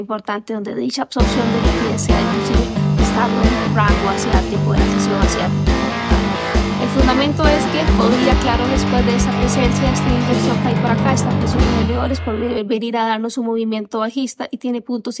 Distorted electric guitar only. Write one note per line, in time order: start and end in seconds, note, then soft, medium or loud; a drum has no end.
1.19 1.64 G2 loud
1.19 1.63 D3 loud
1.19 1.64 G3 loud
1.64 1.86 A2 medium
1.64 1.86 E3 loud
1.64 1.86 A3 loud
1.86 2.04 G2 medium
1.86 2.05 D3 medium
2.09 2.31 A#2 medium
2.09 2.31 F3 loud
2.09 2.31 A#3 loud
2.31 2.53 G2 medium
2.31 2.53 D3 loud
2.31 2.54 G3 loud
2.54 muted distorted electric guitar stroke medium
2.76 2.94 G2 medium
2.76 2.94 D3 medium
2.98 3.42 G2 loud
2.98 3.42 D3 loud
2.98 3.43 G3 loud
3.43 3.65 A2 loud
3.43 3.65 E3 medium
3.43 3.65 A3 loud
3.65 3.83 G2 medium
3.65 3.83 D3 medium
3.87 4.09 A#2 loud
3.87 4.09 F3 loud
3.87 4.10 A#3 loud
4.09 4.30 G2 loud
4.09 4.32 D3 loud
4.09 4.32 G3 loud
4.32 muted distorted electric guitar stroke medium
4.54 4.72 G2 medium
4.54 4.72 D3 medium
4.76 5.20 G2 loud
4.76 5.21 D3 loud
4.76 5.21 G3 loud
5.21 5.43 A2 medium
5.21 5.43 E3 loud
5.21 5.43 A3 loud
5.44 5.62 G2 medium
5.44 5.62 D3 medium
5.67 5.88 C3 medium
5.67 5.88 G3 medium
5.67 5.89 C4 medium
5.88 6.10 A#2 loud
5.88 6.10 F3 medium
5.88 6.11 A#3 loud
6.12 6.33 G2 loud
6.12 6.33 D3 loud
6.12 6.33 G3 loud
6.34 6.55 A2 loud
6.34 6.55 E3 loud
6.34 6.55 A3 loud
6.55 6.98 G2 loud
6.55 6.99 D3 loud
6.55 6.99 G3 loud
7.00 7.21 A2 loud
7.00 7.21 E3 loud
7.00 7.21 A3 loud
7.22 7.39 G2 medium
7.22 7.39 D3 medium
7.44 7.65 C3 loud
7.44 7.65 G3 medium
7.44 7.66 C4 loud
7.66 7.87 A#2 medium
7.66 7.87 F3 medium
7.66 7.88 A#3 loud
7.88 8.09 G2 medium
7.88 8.09 D3 medium
7.88 8.10 G3 medium
8.10 8.31 A2 loud
8.10 8.31 E3 loud
8.10 8.32 A3 loud
8.31 11.58 G2 medium
8.31 11.60 D3 medium
8.31 11.62 G3 loud
11.58 11.79 G2 medium
11.58 11.79 D3 loud
11.58 11.80 G3 loud